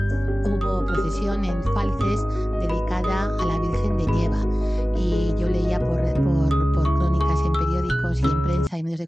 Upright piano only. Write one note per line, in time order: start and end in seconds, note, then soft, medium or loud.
0.00 0.96 G3 medium
0.11 0.78 C#4 soft
0.28 1.30 G4 soft
0.45 1.47 C#5 soft
0.63 1.64 A#4 soft
0.80 1.12 C#4 soft
0.97 1.97 G3 medium
1.14 1.81 C#4 soft
1.31 1.98 G4 medium
1.49 1.99 C#5 medium
1.65 1.99 A#4 medium
1.83 1.99 C#4 soft
2.00 3.03 G#3 medium
2.18 2.85 D#4 medium
2.35 3.38 F#4 soft
2.53 3.54 D#5 medium
2.70 3.71 B4 soft
2.87 3.21 D#4 soft
3.05 4.06 G#3 medium
3.22 3.89 D#4 soft
3.39 4.42 F#4 medium
3.56 4.60 D#5 medium
3.73 4.76 B4 medium
3.90 4.24 D#4 soft
4.08 5.10 G#3 medium
4.26 4.94 D#4 soft
4.43 5.44 F#4 soft
4.61 5.63 D#5 soft
4.78 5.79 B4 soft
4.95 5.27 D#4 soft
5.12 6.12 G#3 medium
5.29 5.97 D#4 soft
5.46 6.13 F#4 medium
5.64 6.14 D#5 medium
5.81 6.14 B4 medium
5.98 6.15 D#4 soft
6.16 8.19 C#3 medium
6.51 7.85 G#3 medium
6.85 8.19 E4 medium
7.20 8.53 G#4 medium
8.23 8.67 C#3 medium
8.57 8.67 G#3 medium